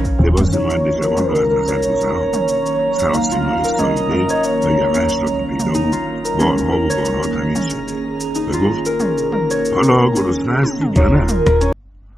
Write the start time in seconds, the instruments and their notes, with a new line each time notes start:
Already playing: fm bass A#1, ambient pad D#3 F3 C#4 A#4, harp C#4 D#4 F4 A#4 C#5
0.05 kick, shaker
0.19 fm bass D#1, tabla na, tabla tin
0.37 closed hi-hat, mid tom, tabla na, tabla ge, shaker
0.52 harp D#4, soft synth lead C#5, synth texture A#5, shaker
0.70 harp F4, shaker
0.86 ambient pad A#3
1.03 harp A#4, shaker
1.17 harp C#4, soft synth lead A#4, mid tom, shaker
1.35 shaker
1.50 harp A#4
1.68 harp C#5, shaker
1.83 soft synth lead C#5, shaker
1.96 ambient pad F#3
2.01 shaker
2.33 harp C#4, mid tom, shaker
2.48 soft synth lead C#5, shaker
2.66 shaker
2.99 shaker
3.14 harp D#4, soft synth lead F5, shaker
3.31 harp F4, shaker
3.64 harp A#4, shaker
3.79 harp C#4, soft synth lead D#5, mid tom, shaker
3.97 shaker
4.11 harp A#4, mid tom
4.29 harp C#5, shaker
4.44 soft synth lead C#5, shaker
4.62 shaker
4.95 harp C#4, shaker
5.09 shaker
5.27 shaker
5.60 mid tom, shaker
5.75 harp D#4, shaker
5.92 harp F4, shaker
6.25 harp A#4, shaker
6.39 harp C#4, mid tom, shaker
6.47 ambient pad G#4
6.58 shaker
6.72 harp A#4
6.90 harp C#5, shaker
7.05 shaker
7.23 shaker
7.55 harp C#4, mid tom, shaker
7.70 shaker
7.88 shaker
8.21 shaker
8.35 harp D#4, shaker
8.53 harp F4, shaker
8.86 harp A#4, shaker
9.00 harp C#4, mid tom, shaker
9.18 shaker
9.32 harp A#4, mid tom
9.51 harp C#5, shaker
9.65 shaker
9.83 shaker
10.16 harp C#4, shaker
10.63 high tom
10.81 mid tom
10.96 fm bass D#1, ambient pad D#3, harp D#4, soft synth lead C#5, synth texture G#5, kick, closed hi-hat, shaker
11.14 harp F4
11.29 soft synth lead A#4, mid tom, shaker
11.46 fm bass D#1, ambient pad F#3, harp A#4, cross-stick, closed hi-hat, shaker
11.61 harp C#4, soft synth lead C#5, closed hi-hat, shaker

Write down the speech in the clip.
لباس مرد جوان را از نظر گذراند. سراسین های ساییده و یقهش را که پیدا بود بارها و بارها تمیز شده و گفت حالا گرسنه هستید یا نه؟